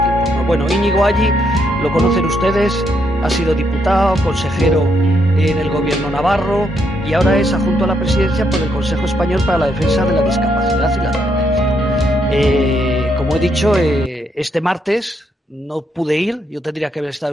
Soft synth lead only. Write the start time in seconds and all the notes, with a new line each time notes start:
Already playing: G#5
0.71 A#5
1.13 A#5
1.56 C6
1.99 C#6
9.83 C#5
10.26 F5
11.14 D#5
12.44 D#5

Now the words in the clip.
tiempos. ¿no? Bueno, Íñigo Allí, lo conocen ustedes, ha sido diputado, consejero en el gobierno navarro y ahora es adjunto a la presidencia por el Consejo Español para la Defensa de la Discapacidad y la Dependencia. Eh, como he dicho, eh, este martes no pude ir, yo tendría que haber estado